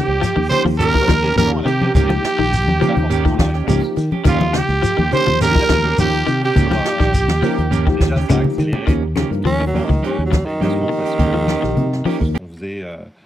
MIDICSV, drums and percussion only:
0, 0, Header, 1, 3, 480
1, 0, Start_track
1, 0, Tempo, 577478
1, 1623, Time_signature, 4, 2, 24, 8
1, 10289, End_track
2, 0, Start_track
2, 0, Title_t, "Shekere"
2, 193, Note_on_c, 9, 82, 83
2, 276, Note_off_c, 9, 82, 0
2, 430, Note_on_c, 9, 82, 29
2, 513, Note_off_c, 9, 82, 0
2, 662, Note_on_c, 9, 82, 86
2, 746, Note_off_c, 9, 82, 0
2, 908, Note_on_c, 9, 82, 26
2, 992, Note_off_c, 9, 82, 0
2, 1146, Note_on_c, 9, 82, 93
2, 1230, Note_off_c, 9, 82, 0
2, 1389, Note_on_c, 9, 82, 26
2, 1472, Note_off_c, 9, 82, 0
2, 1625, Note_on_c, 9, 82, 88
2, 1709, Note_off_c, 9, 82, 0
2, 1868, Note_on_c, 9, 82, 27
2, 1951, Note_off_c, 9, 82, 0
2, 2107, Note_on_c, 9, 82, 84
2, 2190, Note_off_c, 9, 82, 0
2, 2350, Note_on_c, 9, 82, 28
2, 2433, Note_off_c, 9, 82, 0
2, 2587, Note_on_c, 9, 82, 92
2, 2670, Note_off_c, 9, 82, 0
2, 2828, Note_on_c, 9, 82, 30
2, 2912, Note_off_c, 9, 82, 0
2, 3070, Note_on_c, 9, 82, 88
2, 3153, Note_off_c, 9, 82, 0
2, 3309, Note_on_c, 9, 82, 28
2, 3392, Note_off_c, 9, 82, 0
2, 3542, Note_on_c, 9, 82, 88
2, 3625, Note_off_c, 9, 82, 0
2, 3788, Note_on_c, 9, 82, 29
2, 3871, Note_off_c, 9, 82, 0
2, 4023, Note_on_c, 9, 82, 93
2, 4106, Note_off_c, 9, 82, 0
2, 4260, Note_on_c, 9, 82, 27
2, 4343, Note_off_c, 9, 82, 0
2, 4500, Note_on_c, 9, 82, 89
2, 4583, Note_off_c, 9, 82, 0
2, 4739, Note_on_c, 9, 82, 28
2, 4822, Note_off_c, 9, 82, 0
2, 4971, Note_on_c, 9, 82, 95
2, 5054, Note_off_c, 9, 82, 0
2, 5217, Note_on_c, 9, 82, 33
2, 5300, Note_off_c, 9, 82, 0
2, 5461, Note_on_c, 9, 82, 88
2, 5544, Note_off_c, 9, 82, 0
2, 5700, Note_on_c, 9, 82, 28
2, 5783, Note_off_c, 9, 82, 0
2, 5938, Note_on_c, 9, 82, 95
2, 6021, Note_off_c, 9, 82, 0
2, 6176, Note_on_c, 9, 82, 30
2, 6259, Note_off_c, 9, 82, 0
2, 6420, Note_on_c, 9, 82, 91
2, 6504, Note_off_c, 9, 82, 0
2, 6659, Note_on_c, 9, 82, 30
2, 6742, Note_off_c, 9, 82, 0
2, 6898, Note_on_c, 9, 82, 91
2, 6981, Note_off_c, 9, 82, 0
2, 7140, Note_on_c, 9, 82, 27
2, 7223, Note_off_c, 9, 82, 0
2, 10289, End_track
3, 0, Start_track
3, 0, Title_t, "Drums"
3, 187, Note_on_c, 9, 63, 40
3, 192, Note_on_c, 9, 42, 70
3, 193, Note_on_c, 9, 38, 26
3, 270, Note_off_c, 9, 63, 0
3, 275, Note_off_c, 9, 42, 0
3, 276, Note_off_c, 9, 38, 0
3, 306, Note_on_c, 9, 63, 77
3, 389, Note_off_c, 9, 63, 0
3, 421, Note_on_c, 9, 64, 84
3, 430, Note_on_c, 9, 42, 49
3, 504, Note_off_c, 9, 64, 0
3, 513, Note_off_c, 9, 42, 0
3, 545, Note_on_c, 9, 63, 65
3, 628, Note_off_c, 9, 63, 0
3, 661, Note_on_c, 9, 63, 32
3, 666, Note_on_c, 9, 42, 78
3, 744, Note_off_c, 9, 63, 0
3, 749, Note_off_c, 9, 42, 0
3, 789, Note_on_c, 9, 36, 70
3, 789, Note_on_c, 9, 42, 35
3, 872, Note_off_c, 9, 36, 0
3, 872, Note_off_c, 9, 42, 0
3, 898, Note_on_c, 9, 63, 97
3, 905, Note_on_c, 9, 36, 69
3, 906, Note_on_c, 9, 42, 58
3, 907, Note_on_c, 9, 38, 77
3, 981, Note_off_c, 9, 63, 0
3, 988, Note_off_c, 9, 36, 0
3, 989, Note_off_c, 9, 42, 0
3, 990, Note_off_c, 9, 38, 0
3, 1033, Note_on_c, 9, 42, 36
3, 1034, Note_on_c, 9, 38, 30
3, 1116, Note_off_c, 9, 42, 0
3, 1117, Note_off_c, 9, 38, 0
3, 1140, Note_on_c, 9, 63, 84
3, 1142, Note_on_c, 9, 42, 69
3, 1223, Note_off_c, 9, 63, 0
3, 1225, Note_off_c, 9, 42, 0
3, 1385, Note_on_c, 9, 42, 49
3, 1468, Note_off_c, 9, 42, 0
3, 1506, Note_on_c, 9, 42, 30
3, 1508, Note_on_c, 9, 63, 87
3, 1589, Note_off_c, 9, 42, 0
3, 1591, Note_off_c, 9, 63, 0
3, 1620, Note_on_c, 9, 42, 66
3, 1621, Note_on_c, 9, 36, 91
3, 1629, Note_on_c, 9, 63, 40
3, 1629, Note_on_c, 9, 64, 84
3, 1703, Note_off_c, 9, 42, 0
3, 1704, Note_off_c, 9, 36, 0
3, 1712, Note_off_c, 9, 63, 0
3, 1712, Note_off_c, 9, 64, 0
3, 1747, Note_on_c, 9, 63, 104
3, 1749, Note_on_c, 9, 38, 28
3, 1830, Note_off_c, 9, 63, 0
3, 1832, Note_off_c, 9, 38, 0
3, 1864, Note_on_c, 9, 42, 50
3, 1865, Note_on_c, 9, 38, 78
3, 1947, Note_off_c, 9, 42, 0
3, 1948, Note_off_c, 9, 38, 0
3, 2102, Note_on_c, 9, 42, 59
3, 2104, Note_on_c, 9, 63, 43
3, 2185, Note_off_c, 9, 42, 0
3, 2187, Note_off_c, 9, 63, 0
3, 2228, Note_on_c, 9, 63, 94
3, 2311, Note_off_c, 9, 63, 0
3, 2338, Note_on_c, 9, 42, 56
3, 2346, Note_on_c, 9, 64, 83
3, 2421, Note_off_c, 9, 42, 0
3, 2429, Note_off_c, 9, 64, 0
3, 2463, Note_on_c, 9, 42, 30
3, 2468, Note_on_c, 9, 63, 74
3, 2468, Note_on_c, 9, 64, 69
3, 2546, Note_off_c, 9, 42, 0
3, 2551, Note_off_c, 9, 63, 0
3, 2551, Note_off_c, 9, 64, 0
3, 2578, Note_on_c, 9, 42, 66
3, 2591, Note_on_c, 9, 63, 34
3, 2661, Note_off_c, 9, 42, 0
3, 2674, Note_off_c, 9, 63, 0
3, 2703, Note_on_c, 9, 42, 35
3, 2706, Note_on_c, 9, 36, 80
3, 2786, Note_off_c, 9, 42, 0
3, 2789, Note_off_c, 9, 36, 0
3, 2818, Note_on_c, 9, 42, 56
3, 2819, Note_on_c, 9, 38, 81
3, 2820, Note_on_c, 9, 36, 75
3, 2821, Note_on_c, 9, 63, 103
3, 2901, Note_off_c, 9, 42, 0
3, 2902, Note_off_c, 9, 38, 0
3, 2903, Note_off_c, 9, 36, 0
3, 2904, Note_off_c, 9, 63, 0
3, 2942, Note_on_c, 9, 42, 35
3, 2943, Note_on_c, 9, 38, 26
3, 3025, Note_off_c, 9, 42, 0
3, 3026, Note_off_c, 9, 38, 0
3, 3055, Note_on_c, 9, 42, 73
3, 3065, Note_on_c, 9, 63, 88
3, 3138, Note_off_c, 9, 42, 0
3, 3148, Note_off_c, 9, 63, 0
3, 3291, Note_on_c, 9, 42, 52
3, 3374, Note_off_c, 9, 42, 0
3, 3414, Note_on_c, 9, 42, 30
3, 3425, Note_on_c, 9, 63, 76
3, 3497, Note_off_c, 9, 42, 0
3, 3508, Note_off_c, 9, 63, 0
3, 3528, Note_on_c, 9, 42, 77
3, 3529, Note_on_c, 9, 38, 31
3, 3536, Note_on_c, 9, 36, 97
3, 3541, Note_on_c, 9, 63, 34
3, 3541, Note_on_c, 9, 64, 89
3, 3611, Note_off_c, 9, 42, 0
3, 3612, Note_off_c, 9, 38, 0
3, 3619, Note_off_c, 9, 36, 0
3, 3624, Note_off_c, 9, 63, 0
3, 3624, Note_off_c, 9, 64, 0
3, 3656, Note_on_c, 9, 42, 38
3, 3666, Note_on_c, 9, 63, 100
3, 3739, Note_off_c, 9, 42, 0
3, 3749, Note_off_c, 9, 63, 0
3, 3768, Note_on_c, 9, 38, 77
3, 3768, Note_on_c, 9, 42, 61
3, 3851, Note_off_c, 9, 42, 0
3, 3852, Note_off_c, 9, 38, 0
3, 3893, Note_on_c, 9, 38, 26
3, 3976, Note_off_c, 9, 38, 0
3, 4009, Note_on_c, 9, 42, 66
3, 4024, Note_on_c, 9, 63, 41
3, 4092, Note_off_c, 9, 42, 0
3, 4107, Note_off_c, 9, 63, 0
3, 4146, Note_on_c, 9, 63, 86
3, 4229, Note_off_c, 9, 63, 0
3, 4250, Note_on_c, 9, 42, 60
3, 4264, Note_on_c, 9, 64, 90
3, 4333, Note_off_c, 9, 42, 0
3, 4347, Note_off_c, 9, 64, 0
3, 4388, Note_on_c, 9, 63, 73
3, 4388, Note_on_c, 9, 64, 69
3, 4471, Note_off_c, 9, 63, 0
3, 4471, Note_off_c, 9, 64, 0
3, 4491, Note_on_c, 9, 42, 77
3, 4492, Note_on_c, 9, 38, 29
3, 4508, Note_on_c, 9, 63, 38
3, 4574, Note_off_c, 9, 42, 0
3, 4575, Note_off_c, 9, 38, 0
3, 4591, Note_off_c, 9, 63, 0
3, 4612, Note_on_c, 9, 42, 34
3, 4618, Note_on_c, 9, 36, 80
3, 4695, Note_off_c, 9, 42, 0
3, 4701, Note_off_c, 9, 36, 0
3, 4730, Note_on_c, 9, 42, 58
3, 4731, Note_on_c, 9, 38, 84
3, 4733, Note_on_c, 9, 36, 76
3, 4738, Note_on_c, 9, 63, 107
3, 4813, Note_off_c, 9, 42, 0
3, 4814, Note_off_c, 9, 38, 0
3, 4817, Note_off_c, 9, 36, 0
3, 4821, Note_off_c, 9, 63, 0
3, 4857, Note_on_c, 9, 42, 35
3, 4940, Note_off_c, 9, 42, 0
3, 4970, Note_on_c, 9, 42, 83
3, 4973, Note_on_c, 9, 63, 86
3, 5053, Note_off_c, 9, 42, 0
3, 5056, Note_off_c, 9, 63, 0
3, 5211, Note_on_c, 9, 42, 52
3, 5294, Note_off_c, 9, 42, 0
3, 5336, Note_on_c, 9, 42, 31
3, 5419, Note_off_c, 9, 42, 0
3, 5451, Note_on_c, 9, 63, 38
3, 5451, Note_on_c, 9, 64, 93
3, 5453, Note_on_c, 9, 42, 80
3, 5454, Note_on_c, 9, 36, 100
3, 5534, Note_off_c, 9, 63, 0
3, 5534, Note_off_c, 9, 64, 0
3, 5536, Note_off_c, 9, 42, 0
3, 5537, Note_off_c, 9, 36, 0
3, 5581, Note_on_c, 9, 63, 92
3, 5582, Note_on_c, 9, 38, 30
3, 5664, Note_off_c, 9, 63, 0
3, 5665, Note_off_c, 9, 38, 0
3, 5694, Note_on_c, 9, 42, 51
3, 5695, Note_on_c, 9, 38, 73
3, 5778, Note_off_c, 9, 38, 0
3, 5778, Note_off_c, 9, 42, 0
3, 5819, Note_on_c, 9, 38, 27
3, 5820, Note_on_c, 9, 36, 75
3, 5902, Note_off_c, 9, 38, 0
3, 5903, Note_off_c, 9, 36, 0
3, 5935, Note_on_c, 9, 42, 60
3, 5936, Note_on_c, 9, 36, 61
3, 5938, Note_on_c, 9, 63, 39
3, 6018, Note_off_c, 9, 42, 0
3, 6019, Note_off_c, 9, 36, 0
3, 6021, Note_off_c, 9, 63, 0
3, 6051, Note_on_c, 9, 63, 78
3, 6058, Note_on_c, 9, 38, 69
3, 6134, Note_off_c, 9, 63, 0
3, 6141, Note_off_c, 9, 38, 0
3, 6168, Note_on_c, 9, 64, 76
3, 6173, Note_on_c, 9, 46, 69
3, 6251, Note_off_c, 9, 64, 0
3, 6257, Note_off_c, 9, 46, 0
3, 6301, Note_on_c, 9, 42, 27
3, 6385, Note_off_c, 9, 42, 0
3, 6414, Note_on_c, 9, 63, 69
3, 6417, Note_on_c, 9, 42, 69
3, 6497, Note_off_c, 9, 63, 0
3, 6500, Note_off_c, 9, 42, 0
3, 6540, Note_on_c, 9, 36, 72
3, 6540, Note_on_c, 9, 42, 35
3, 6623, Note_off_c, 9, 36, 0
3, 6624, Note_off_c, 9, 42, 0
3, 6655, Note_on_c, 9, 36, 73
3, 6656, Note_on_c, 9, 42, 48
3, 6657, Note_on_c, 9, 38, 69
3, 6738, Note_off_c, 9, 36, 0
3, 6739, Note_off_c, 9, 42, 0
3, 6740, Note_off_c, 9, 38, 0
3, 6781, Note_on_c, 9, 42, 37
3, 6782, Note_on_c, 9, 38, 31
3, 6782, Note_on_c, 9, 64, 72
3, 6864, Note_off_c, 9, 42, 0
3, 6865, Note_off_c, 9, 38, 0
3, 6865, Note_off_c, 9, 64, 0
3, 6897, Note_on_c, 9, 42, 73
3, 6899, Note_on_c, 9, 64, 88
3, 6980, Note_off_c, 9, 42, 0
3, 6982, Note_off_c, 9, 64, 0
3, 7018, Note_on_c, 9, 64, 90
3, 7101, Note_off_c, 9, 64, 0
3, 7133, Note_on_c, 9, 64, 83
3, 7143, Note_on_c, 9, 42, 49
3, 7216, Note_off_c, 9, 64, 0
3, 7226, Note_off_c, 9, 42, 0
3, 7255, Note_on_c, 9, 64, 88
3, 7266, Note_on_c, 9, 42, 29
3, 7339, Note_off_c, 9, 64, 0
3, 7350, Note_off_c, 9, 42, 0
3, 7377, Note_on_c, 9, 63, 34
3, 7377, Note_on_c, 9, 64, 78
3, 7378, Note_on_c, 9, 36, 86
3, 7379, Note_on_c, 9, 42, 72
3, 7460, Note_off_c, 9, 63, 0
3, 7460, Note_off_c, 9, 64, 0
3, 7462, Note_off_c, 9, 36, 0
3, 7463, Note_off_c, 9, 42, 0
3, 7612, Note_on_c, 9, 63, 94
3, 7619, Note_on_c, 9, 42, 52
3, 7620, Note_on_c, 9, 38, 65
3, 7695, Note_off_c, 9, 63, 0
3, 7702, Note_off_c, 9, 42, 0
3, 7703, Note_off_c, 9, 38, 0
3, 7749, Note_on_c, 9, 42, 54
3, 7832, Note_off_c, 9, 42, 0
3, 7855, Note_on_c, 9, 63, 37
3, 7855, Note_on_c, 9, 64, 81
3, 7861, Note_on_c, 9, 42, 63
3, 7938, Note_off_c, 9, 63, 0
3, 7938, Note_off_c, 9, 64, 0
3, 7944, Note_off_c, 9, 42, 0
3, 8095, Note_on_c, 9, 63, 81
3, 8105, Note_on_c, 9, 46, 62
3, 8178, Note_off_c, 9, 63, 0
3, 8188, Note_off_c, 9, 46, 0
3, 8226, Note_on_c, 9, 36, 56
3, 8226, Note_on_c, 9, 64, 69
3, 8310, Note_off_c, 9, 36, 0
3, 8310, Note_off_c, 9, 64, 0
3, 8346, Note_on_c, 9, 42, 65
3, 8346, Note_on_c, 9, 63, 33
3, 8429, Note_off_c, 9, 42, 0
3, 8429, Note_off_c, 9, 63, 0
3, 8582, Note_on_c, 9, 36, 71
3, 8586, Note_on_c, 9, 63, 103
3, 8588, Note_on_c, 9, 38, 72
3, 8588, Note_on_c, 9, 42, 50
3, 8666, Note_off_c, 9, 36, 0
3, 8669, Note_off_c, 9, 63, 0
3, 8671, Note_off_c, 9, 42, 0
3, 8672, Note_off_c, 9, 38, 0
3, 8712, Note_on_c, 9, 42, 51
3, 8796, Note_off_c, 9, 42, 0
3, 8827, Note_on_c, 9, 63, 84
3, 8829, Note_on_c, 9, 38, 30
3, 8829, Note_on_c, 9, 42, 70
3, 8910, Note_off_c, 9, 63, 0
3, 8912, Note_off_c, 9, 42, 0
3, 8913, Note_off_c, 9, 38, 0
3, 9067, Note_on_c, 9, 46, 59
3, 9151, Note_off_c, 9, 46, 0
3, 9192, Note_on_c, 9, 42, 48
3, 9275, Note_off_c, 9, 42, 0
3, 9302, Note_on_c, 9, 42, 67
3, 9303, Note_on_c, 9, 36, 83
3, 9310, Note_on_c, 9, 63, 37
3, 9310, Note_on_c, 9, 64, 80
3, 9385, Note_off_c, 9, 42, 0
3, 9386, Note_off_c, 9, 36, 0
3, 9393, Note_off_c, 9, 63, 0
3, 9393, Note_off_c, 9, 64, 0
3, 9542, Note_on_c, 9, 63, 79
3, 9545, Note_on_c, 9, 38, 60
3, 9545, Note_on_c, 9, 42, 45
3, 9625, Note_off_c, 9, 63, 0
3, 9628, Note_off_c, 9, 42, 0
3, 9629, Note_off_c, 9, 38, 0
3, 9672, Note_on_c, 9, 38, 26
3, 9755, Note_off_c, 9, 38, 0
3, 9782, Note_on_c, 9, 42, 58
3, 9783, Note_on_c, 9, 63, 40
3, 9783, Note_on_c, 9, 64, 87
3, 9865, Note_off_c, 9, 42, 0
3, 9866, Note_off_c, 9, 63, 0
3, 9866, Note_off_c, 9, 64, 0
3, 9915, Note_on_c, 9, 38, 27
3, 9998, Note_off_c, 9, 38, 0
3, 10018, Note_on_c, 9, 63, 82
3, 10026, Note_on_c, 9, 46, 69
3, 10101, Note_off_c, 9, 63, 0
3, 10109, Note_off_c, 9, 46, 0
3, 10149, Note_on_c, 9, 36, 51
3, 10232, Note_off_c, 9, 36, 0
3, 10263, Note_on_c, 9, 42, 70
3, 10289, Note_off_c, 9, 42, 0
3, 10289, End_track
0, 0, End_of_file